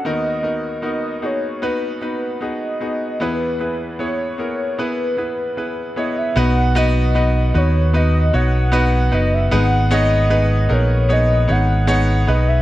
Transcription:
<<
  \new Staff \with { instrumentName = "Soft synth lead" } { \time 4/4 \key b \major \tempo 4 = 76 dis''4 dis''8 cis''8 b'8 b'8 dis''4 | b'4 cis''4 b'4. dis''16 e''16 | fis''8 dis''4 cis''8 dis''8 fis''4 dis''16 e''16 | fis''8 dis''4 cis''8 dis''8 fis''4 dis''16 e''16 | }
  \new Staff \with { instrumentName = "Grand piano" } { \time 4/4 \key b \major <b dis' fis' ais'>8 <b dis' fis' ais'>8 <b dis' fis' ais'>8 <b dis' fis' gis'>8 <b dis' fis' b'>8 <b dis' fis' b'>8 <b dis' fis' gis'>8 <b dis' fis' gis'>8 | <b e' gis' b'>8 <b e' gis' b'>8 <b e' gis' cis''>8 <b e' gis' ais'>8 <b e' gis' b'>8 <b e' gis' b'>8 <b e' gis' b'>8 <b e' gis' cis''>8 | <b dis' fis' b'>8 <b dis' fis' b'>8 <b dis' fis' b'>8 <b dis' fis' b'>8 <b dis' fis' b'>8 <b dis' fis' cis''>8 <b dis' fis' b'>8 <b dis' fis' b'>8 | <b dis' gis' b'>8 <b dis' gis' cis''>8 <b dis' gis' b'>8 <b dis' gis' ais'>8 <b dis' gis' cis''>8 <b dis' gis' cis''>8 <b dis' gis' cis''>8 <b dis' gis' b'>8 | }
  \new Staff \with { instrumentName = "Grand piano" } { \clef bass \time 4/4 \key b \major <dis, dis>1 | <e, e>1 | b,4. r2 r8 | gis,4. r2 r8 | }
  \new Staff \with { instrumentName = "Fingered electric bass" } { \clef bass \time 4/4 \key b \major r1 | r1 | b,,4. dis,4 b,,4 fis,,8 | gis,,4. ais,,4 gis,,4 b,,8 | }
>>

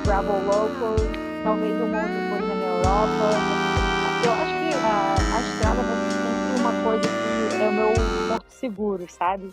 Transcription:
<<
  \new Staff \with { instrumentName = "Tonewheel organ" } { \time 6/8 \key e \minor \tempo 4. = 43 << { r2. | <g b'' d'''>2.~ | <g b'' d'''>2. | } \\ { r2. | e''2. | fis''2. | } >> }
  \new Staff \with { instrumentName = "Tenor saxophone" } { \time 6/8 \key e \minor d'4 ees'4 fis'8 a'8~ | a'8 g'4 fis'8 e'8 r8 | d'4 d'4 fis'8 a'8 | }
  \new Staff \with { instrumentName = "Tine electric piano" } { \time 6/8 \key e \minor <f bes c' a' d''>4. <fis a b dis' a'>4. | <e g b d' fis''>2. | <g a b d' fis'>2. | }
  \new Staff \with { instrumentName = "Baritone saxophone" } { \clef bass \time 6/8 \key e \minor f,4. r4. | e,2 d,8 aes,8 | g,4. a,8 r8 f,8 | }
  \new DrumStaff \with { instrumentName = "Drums" } \drummode { \time 6/8 <hh bd>8 hh8 <hh bd>8 r4. | <hh bd>8 hh8 <hh bd>8 <hh sn>8 hh8 <hh bd>8 | <hh bd>8 hh8 hh8 <hh sn>8 hh8 <hh bd>8 | }
>>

